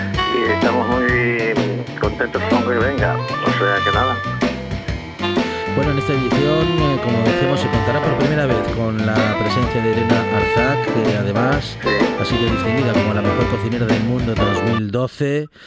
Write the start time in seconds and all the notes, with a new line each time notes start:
Already playing: G2
0.14 D2 F#4, kick, ride
0.45 F#2 E4, snare, ride
0.61 G2, snare, ride
0.66 A4
0.82 D5
0.92 kick, snare, ride
1.09 B2, kick, ride
1.39 D3, snare, ride
1.56 B2, snare, ride
1.87 D3, snare, ride
2.03 D2, kick, ride
2.34 F#2, snare, ride
2.40 A3
2.50 G2 C4, snare, ride
2.71 D4
2.81 kick, snare, ride
2.98 B2, kick, snare, ride
3.02 A4
3.19 C5
3.28 D3, snare, ride
3.34 D5
3.46 B2, snare, ride
3.76 F#1, snare, ride
3.93 G1, kick, ride
4.24 B1, snare, ride
4.41 C2, snare, ride
4.71 kick, snare, ride
4.88 E2, kick, ride
5.19 G2 F4, snare, ride
5.36 E2 A4, snare, ride
5.66 G2, snare, ride
5.83 G1 G4, kick, ride
6.14 B1, snare, ride
6.31 C2 F4, snare, ride
6.61 kick, snare, ride
6.78 E2, kick, snare, ride
6.96 A3
7.08 G2, snare, ride
7.25 E2 F3, snare, ride
7.55 G2, snare, ride
7.61 D3
7.73 G1, kick, snare, ride
8.03 B1 G3 A3 B3 D4 F4, snare, ride
8.20 C2, snare, ride
8.49 G3 A3 B3 D4 F4, kick, snare, ride
8.68 E2, kick, snare, ride
8.98 G2, snare, ride
9.15 E2 D4, snare, ride
9.34 E4
9.45 G2, snare, ride
9.50 F#4
9.62 D2 A4, kick, snare, ride
9.93 F#2 A4, snare, ride
10.09 G2, snare, ride
10.40 kick, snare, ride
10.57 B2, kick, snare, ride
10.86 D3 F#3 A3 C4 D4 E4, snare, ride
11.05 B2, snare, ride
11.35 D3 G3 A3 B3 C#4 G4, snare, ride
11.52 A1, kick, snare, ride
11.82 C#2 C5, snare, ride
11.98 G3 A3 B3 C#4 E4 A4, snare, ride
12.17 G4
12.30 F4, kick, snare, ride
12.47 F#2 C4, kick, ride
12.65 A3
12.77 A2 G#3, snare, ride
12.94 F#2 G3, snare, ride
13.13 F3
13.24 F#1 G3 A3 B3 D4 E4, snare, ride
13.29 G3
13.41 G1, kick, snare, ride
13.72 B1, snare, ride
13.89 C2, snare, ride
14.19 kick, snare, ride
14.36 E2 G3 A3 B3 D4 F4 D5, kick, ride
14.56 A4
14.67 G2, snare, ride
14.73 D5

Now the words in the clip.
y estamos muy contentos con que venga. O sea que nada. Bueno, en esta edición, eh, como decíamos, se contará por primera vez con la presencia de Elena Arzak, que además ha sido distinguida como la mejor cocinera del mundo en 2012.